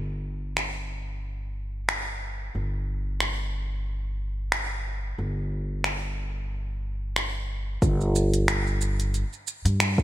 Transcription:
Already playing: G1
0.57 finger snap
1.89 finger snap
2.55 G1
3.20 finger snap
4.52 finger snap
5.18 G1
5.84 finger snap
7.16 finger snap
7.82 G1, kick, closed hi-hat, shaker
8.01 shaker
8.16 shaker
8.34 closed hi-hat, shaker
8.48 finger snap, closed hi-hat, shaker
8.67 shaker
8.81 shaker
9.00 closed hi-hat, shaker
9.14 closed hi-hat, shaker
9.33 shaker
9.47 shaker
9.65 G2, closed hi-hat, shaker
9.80 finger snap, closed hi-hat, shaker
9.98 kick, shaker

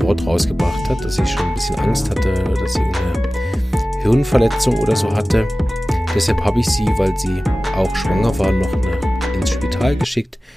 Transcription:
Already playing: E3 G#3 B3 E5
0.00 E2 E4, kick
0.20 G#1 B3, closed hi-hat
0.30 E2
0.40 E1 G#3, kick, closed hi-hat
0.59 F#1 A4, kick, closed hi-hat, crash, impact
0.79 closed hi-hat
0.99 F#4, closed hi-hat
1.18 F#1 A1 G#2 C#3 G#4, kick, closed hi-hat
1.38 A4, clap, closed hi-hat
1.57 G#4, closed hi-hat
1.62 closed hi-hat
1.67 closed hi-hat
1.72 closed hi-hat
1.77 F#1 A1 G#2 C#3 A4, closed hi-hat
1.97 closed hi-hat
2.02 closed hi-hat
2.07 C#2, closed hi-hat
2.11 closed hi-hat
2.16 B1 B4, kick, closed hi-hat
2.36 closed hi-hat
2.46 B1, kick
2.56 B4, closed hi-hat
2.65 cross-stick
2.75 B1 A4, kick, closed hi-hat
2.95 B4, clap, closed hi-hat
3.14 B1 C#5, kick, closed hi-hat
3.24 cross-stick
3.34 B4, closed hi-hat
3.44 F#2
3.54 B1, kick, closed hi-hat
3.73 F#1 A4, kick, closed hi-hat
3.93 closed hi-hat
4.12 F#4, closed hi-hat
4.32 F#1 A1 G#2 C#3 G#4, kick, closed hi-hat
4.52 A4, clap, closed hi-hat
4.71 G#4, closed hi-hat
4.76 closed hi-hat
4.81 closed hi-hat
4.86 closed hi-hat
4.91 A1 F#2 G#2 C#3 A4, closed hi-hat
5.10 closed hi-hat
5.15 closed hi-hat
5.20 closed hi-hat
5.25 closed hi-hat
5.30 E1 B4, kick, closed hi-hat
5.50 closed hi-hat
5.60 E1, kick
5.69 B4, closed hi-hat
5.76 closed hi-hat
5.82 closed hi-hat
5.89 E2 A4, kick, closed hi-hat
6.09 B4, clap, closed hi-hat
6.28 E2 A4, kick, closed hi-hat
6.38 cross-stick
6.48 G#1, closed hi-hat
6.58 E2
6.67 E1 G#4, kick, closed hi-hat
6.87 F#1 F#3 C#4 A4 G#5, kick, closed hi-hat
7.07 closed hi-hat
7.26 F#4, closed hi-hat
7.45 F#1 A1 G#2 C#3 G#4, kick, closed hi-hat
7.65 A4, clap, closed hi-hat
7.85 G#4, closed hi-hat
7.90 closed hi-hat
7.95 closed hi-hat
8.00 closed hi-hat
8.04 F#1 A1 G#2 C#3 A4, closed hi-hat
8.24 closed hi-hat
8.29 closed hi-hat
8.34 C#2, closed hi-hat
8.39 closed hi-hat
8.44 B1 B3 D4 F#4 B4, kick, closed hi-hat
8.63 closed hi-hat
8.73 B1, kick
8.83 B4, closed hi-hat
8.93 cross-stick
9.02 B1 A4, kick, closed hi-hat
9.22 B4, clap, closed hi-hat
9.42 B1 C#5, kick, closed hi-hat
9.52 cross-stick
9.61 B4, closed hi-hat
9.71 F#2
9.81 B1, kick, closed hi-hat
10.01 F#1 A4, kick, closed hi-hat

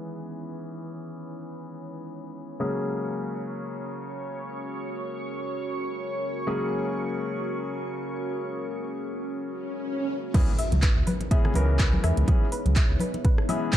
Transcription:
Already playing: E3 G#3 B3 C#4 D#4 E4 G#4 B4 C#5
2.60 C#3 F#3 G#3 A#3 C#4 F#4 G#4 A#4 C#5 C#6
6.47 C#3 F#3 G#3 A#3 C#4 G#4
9.38 swell
10.34 E3 G#3 B3 C#4 D#4 E4 G#4 B4 C#5, kick, closed hi-hat, crash, impact, high conga
10.59 E5, open hi-hat
10.72 C#2, closed hi-hat, high conga
10.82 B4, kick, clap, closed hi-hat
10.96 C#2
11.07 B4, open hi-hat, high conga
11.21 closed hi-hat, muted conga
11.31 E3 G#3 B3 C#4 G#4 E5, kick, closed hi-hat
11.45 cross-stick, low conga
11.54 C#2 E3 G#3 B3 C#4 A#4 B4, open hi-hat, high conga
11.79 B4, kick, clap, closed hi-hat
11.93 high conga
12.04 E2 E5, cross-stick, open hi-hat
12.17 C#2, closed hi-hat
12.28 E3 G#3 B3 C#4 G#4 B4, kick, closed hi-hat, high conga
12.52 B4, open hi-hat
12.66 C#2, closed hi-hat, high conga
12.76 E5, kick, clap, closed hi-hat
12.90 C#2
13.00 B4, open hi-hat, high conga
13.14 closed hi-hat, muted conga
13.24 B4, kick, closed hi-hat, low conga
13.38 cross-stick
13.49 E3 G#3 B3 C#4 G#4 E5, open hi-hat, high conga
13.73 E3 G#3 B3 B4, kick, clap, closed hi-hat

